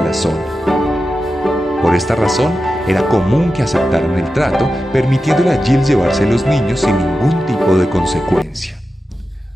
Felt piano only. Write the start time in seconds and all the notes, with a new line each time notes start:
Already playing: A1 A2 G3 E4 A4 C5 E5 F#5 G5
0.67 D2 D3 F#3 D4 A4 D5 F#5
0.72 A4
1.44 F#3 D4 A4 D5
1.78 G5
1.87 A5
2.22 F#3 D4 A4 D5 B5
2.26 F#5
2.64 A5
2.98 F#3 D4 A4 D5
3.74 C2 C3 G3 E4 G4 C5 D5
3.79 E5
4.51 G3 E4 C5 D5 G5
5.28 G3 E4 C5 D5 F#5
6.05 G3 E4 C5 D5 E5
6.46 E5
6.82 D2 D3 F#3 D4 A4 D5 F#5
7.59 F#3 D4 A4 D5
7.98 A5
8.36 F#3 D4 A4 D5 F#5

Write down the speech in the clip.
la zona. Por esta razón, era común que aceptaran el trato, permitiéndole a Gilles llevarse los niños sin ningún tipo de consecuencia.